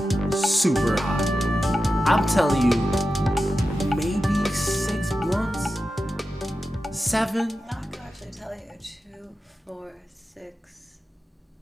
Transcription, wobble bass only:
0.10 G1
0.76 G1
1.19 A#1
1.63 A1
2.50 G1
2.71 G1
3.37 G1
3.58 G1
4.24 G1
4.67 A#1
5.11 A1
5.97 G1
6.41 F1
7.06 G1
7.71 G1
8.15 A#1
8.58 A1
9.45 G1
9.89 A1
10.00 F1

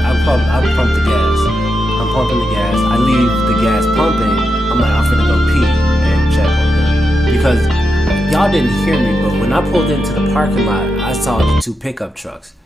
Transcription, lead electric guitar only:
Already playing: G5
0.65 F5
1.07 D5
1.49 C5
2.74 D5
3.14 E5
4.39 E5
4.81 F5
5.63 A5
6.48 G5
7.71 A5
11.42 C5
11.50 C5
11.58 C5

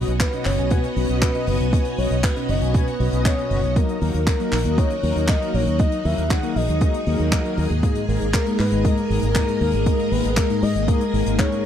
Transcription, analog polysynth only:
Already playing: B2 C#4 F#4 B4 D#5
0.33 B2 C#4 F#4 B4 D#5
0.58 B2 C#4 F#4 B4 G#5
0.97 B2 C#4 F#4 B4 D#5
1.35 B2 C#4 F#4 B4 D#5
1.60 B2 C#4 F#4 B4 G#5
1.98 B2 C#4 F#4 B4 D#5
2.36 B2 C#4 F#4 B4 D#5
2.62 B2 C#4 F#4 B4 G#5
3.00 B2 C#4 F#4 B4 D#5
3.38 B2 C#4 F#4 B4 D#5
3.63 F#3 A#3 D#4 D#5
4.02 F#3 A#3 D#4 A#4
4.40 F#3 A#3 D#4 A#4
4.65 F#3 A#3 D#4 D#5
5.03 F#3 A#3 D#4 A#4
5.41 F#3 A#3 D#4 A#4
5.67 F#3 A#3 D#4 D#5
6.05 F#3 A#3 D#4 A#4
6.43 F#3 A#3 D#4 A#4
6.69 F#3 A#3 D#4 D#5
7.07 F#3 A#3 D#4 A#4
7.45 F#3 A#3 D#4 A#4
7.70 G#2 G#3 A#3 D#4 D#5
8.08 G#2 G#3 A#3 D#4 A#4
8.46 G#2 G#3 A#3 D#4 A#4
8.72 G#2 G#3 A#3 D#4 D#5
9.10 G#2 G#3 A#3 D#4 A#4
9.48 G#2 G#3 A#3 D#4 A#4
9.74 G#2 G#3 A#3 D#4 D#5
10.12 G#2 G#3 A#3 D#4 A#4
10.50 G#2 G#3 A#3 D#4 A#4
10.75 G#2 G#3 A#3 D#4 D#5
11.13 G#2 G#3 A#3 D#4 A#4
11.52 G#2 G#3 A#3 D#4 A#4

